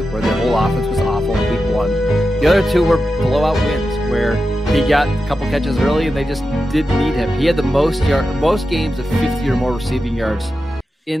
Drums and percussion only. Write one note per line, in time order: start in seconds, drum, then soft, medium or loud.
0.23 taiko high medium
0.60 taiko mid medium
0.97 taiko low medium
1.34 taiko medium
2.45 taiko medium
3.56 taiko medium
4.67 taiko medium
5.78 taiko medium
6.89 taiko medium
8.01 taiko medium
9.12 taiko high medium
9.49 taiko low-mid medium
9.86 taiko low medium
10.23 taiko soft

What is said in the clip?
where the whole offense was awful, week one. The other two were blowout wins, where he got a couple catches early and they just didn't need him. He had the most yard, most games of 50 or more receiving yards in